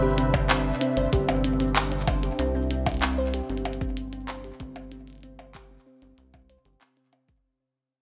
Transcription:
Already playing: analog synth bass G1, analog synth pad C3 C4 D4 B4 E5
0.02 synth pluck G4
0.18 synth pluck C4, closed hi-hat
0.34 synth pluck C4, kick, closed hi-hat, percussion blips
0.50 synth pluck C4, clap, closed hi-hat
0.81 synth pluck C4, closed hi-hat
0.97 analog synth bass G1, synth pluck C5, closed hi-hat
1.13 analog synth bass G1, synth pluck G4, kick, closed hi-hat
1.29 synth pluck C4, closed hi-hat, percussion blips
1.44 synth pluck C4, closed hi-hat
1.60 synth pluck C4, closed hi-hat
1.76 clap, closed hi-hat
1.92 synth pluck C4, closed hi-hat
2.08 synth pluck C5, kick, closed hi-hat, percussion blips
2.23 synth pluck G4, closed hi-hat
2.39 analog synth bass C2, synth pluck C4, closed hi-hat
2.55 synth pluck C4
2.71 synth pluck C4, analog synth pad C5, closed hi-hat
2.86 kick, closed hi-hat, percussion blips
2.89 closed hi-hat
2.92 closed hi-hat
2.94 closed hi-hat
2.97 closed hi-hat
3.00 clap, closed hi-hat
3.02 synth pluck C4, closed hi-hat
3.18 synth pluck C5
3.34 synth pluck G4, closed hi-hat
3.50 analog synth bass G1, synth pluck C4, closed hi-hat
3.57 closed hi-hat
3.65 synth pluck C4, closed hi-hat, percussion blips
3.73 closed hi-hat
3.81 synth pluck C4, kick, closed hi-hat
3.97 closed hi-hat
4.13 synth pluck C4, closed hi-hat
4.29 synth pluck C5, clap, closed hi-hat
4.44 synth pluck G4, closed hi-hat
4.60 analog synth bass G1, synth pluck C4, kick, closed hi-hat
4.76 synth pluck C4, closed hi-hat, percussion blips
4.92 synth pluck C4, closed hi-hat
5.07 closed hi-hat
5.10 closed hi-hat
5.13 closed hi-hat
5.15 closed hi-hat
5.18 closed hi-hat
5.21 closed hi-hat
5.23 synth pluck C4, closed hi-hat
5.39 synth pluck C5, closed hi-hat, percussion blips
5.55 synth pluck G4, kick, clap, closed hi-hat
5.71 synth pluck C4
5.86 synth pluck C4
6.02 analog synth bass G1, synth pluck C4, closed hi-hat
6.18 analog synth bass C2, closed hi-hat
6.34 synth pluck C4, kick, closed hi-hat, percussion blips
6.50 synth pluck C5, closed hi-hat
6.65 analog synth bass G1, synth pluck G4, closed hi-hat
6.81 synth pluck C4, clap, closed hi-hat
6.97 synth pluck C4, closed hi-hat
7.13 synth pluck C4, closed hi-hat, percussion blips
7.29 kick, closed hi-hat

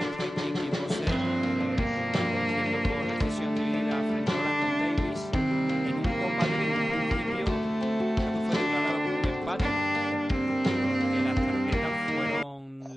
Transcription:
Already playing: nylon-string guitar D4, cello D4
0.01 nylon-string guitar D3, snare
0.19 nylon-string guitar F#3, snare
0.36 nylon-string guitar D4, snare
0.54 nylon-string guitar A3, snare
0.72 nylon-string guitar D4, snare
0.89 nylon-string guitar A3, snare
1.07 nylon-string guitar G2 D4, steel-string acoustic guitar F3, cello C4, kick, crash
1.25 nylon-string guitar F3, steel-string acoustic guitar A#3
1.43 nylon-string guitar A#3, steel-string acoustic guitar D4, ride
1.60 steel-string acoustic guitar A#3, nylon-string guitar D4
1.77 nylon-string guitar A#3, cello A#3, steel-string acoustic guitar G4, kick, ride
1.96 nylon-string guitar F3, steel-string acoustic guitar A#3
2.13 nylon-string guitar G2 D4, steel-string acoustic guitar F3, snare, ride
2.32 nylon-string guitar F3, steel-string acoustic guitar A#3
2.49 nylon-string guitar A#3, steel-string acoustic guitar D4, ride
2.67 steel-string acoustic guitar A#3, nylon-string guitar D4
2.85 nylon-string guitar A#3, steel-string acoustic guitar G4, kick, ride
3.02 nylon-string guitar F3, steel-string acoustic guitar A#3
3.20 nylon-string guitar D3 D4, steel-string acoustic guitar A3, cello A3, kick, ride
3.37 nylon-string guitar G3, steel-string acoustic guitar A3
3.55 nylon-string guitar A3, steel-string acoustic guitar D4, ride
3.73 steel-string acoustic guitar A3, nylon-string guitar D4
3.90 nylon-string guitar A3, steel-string acoustic guitar G4, ride
4.09 nylon-string guitar G3, steel-string acoustic guitar A3
4.26 nylon-string guitar D3 D4, steel-string acoustic guitar A3, cello D4, snare, ride
4.44 nylon-string guitar G3, steel-string acoustic guitar A3
4.61 nylon-string guitar A3, steel-string acoustic guitar D4, ride
4.79 steel-string acoustic guitar A3, nylon-string guitar D4
4.98 nylon-string guitar A3, steel-string acoustic guitar G4, kick, ride
5.15 nylon-string guitar G3, steel-string acoustic guitar A3
5.33 nylon-string guitar C3 D#4, steel-string acoustic guitar D#3, cello C4, kick, ride
5.51 nylon-string guitar G3, steel-string acoustic guitar A#3
5.69 nylon-string guitar A#3, steel-string acoustic guitar C4, ride
5.86 steel-string acoustic guitar A#3, nylon-string guitar D#4
6.04 cello A#3, nylon-string guitar A#3, steel-string acoustic guitar G4, kick, ride
6.22 nylon-string guitar G3, steel-string acoustic guitar A#3
6.40 nylon-string guitar C3 D#4, steel-string acoustic guitar D#3, snare, ride
6.57 nylon-string guitar G3, steel-string acoustic guitar A#3
6.75 nylon-string guitar A#3, steel-string acoustic guitar C4, ride
6.93 steel-string acoustic guitar A#3, nylon-string guitar D#4
7.10 nylon-string guitar A#3, steel-string acoustic guitar G4, kick, ride
7.28 nylon-string guitar G3, steel-string acoustic guitar A#3
7.46 nylon-string guitar D3 F#4, steel-string acoustic guitar A3, cello A3, kick, ride
7.63 nylon-string guitar A3, steel-string acoustic guitar A3
7.81 nylon-string guitar C4, steel-string acoustic guitar C4, ride
7.99 steel-string acoustic guitar A3, nylon-string guitar F#4
8.17 nylon-string guitar C4, steel-string acoustic guitar F#4, kick, snare, ride
8.34 nylon-string guitar A3, steel-string acoustic guitar A3
8.52 nylon-string guitar D3 F#4, steel-string acoustic guitar A3, cello D4, snare, ride
8.69 nylon-string guitar A3, steel-string acoustic guitar A3
8.87 nylon-string guitar C4, steel-string acoustic guitar C4, ride
9.05 steel-string acoustic guitar A3, nylon-string guitar F#4
9.23 nylon-string guitar C4, steel-string acoustic guitar F#4, kick, ride
9.41 nylon-string guitar A3, steel-string acoustic guitar A3
9.59 nylon-string guitar G2 D4, steel-string acoustic guitar A#3, cello D4, kick, ride
9.77 nylon-string guitar G3, steel-string acoustic guitar A#3
9.95 nylon-string guitar A#3, steel-string acoustic guitar D4, ride
10.12 steel-string acoustic guitar A#3, nylon-string guitar D4
10.29 nylon-string guitar A#3, cello C4, steel-string acoustic guitar G4, kick, ride
10.48 nylon-string guitar G3, steel-string acoustic guitar A#3
10.64 nylon-string guitar G2 D4, steel-string acoustic guitar A#3, snare, ride
10.83 nylon-string guitar G3, steel-string acoustic guitar A#3
11.00 nylon-string guitar A#3, steel-string acoustic guitar D4, ride
11.19 steel-string acoustic guitar A#3, nylon-string guitar D4
11.36 nylon-string guitar A#3, steel-string acoustic guitar G4, kick, ride
11.53 nylon-string guitar G3, steel-string acoustic guitar A#3
11.72 nylon-string guitar D#3 D#4, cello A#3, steel-string acoustic guitar A#3, kick, ride
11.90 nylon-string guitar G3, steel-string acoustic guitar A#3
12.08 nylon-string guitar A#3, steel-string acoustic guitar D#4, ride
12.25 steel-string acoustic guitar A#3, nylon-string guitar D#4

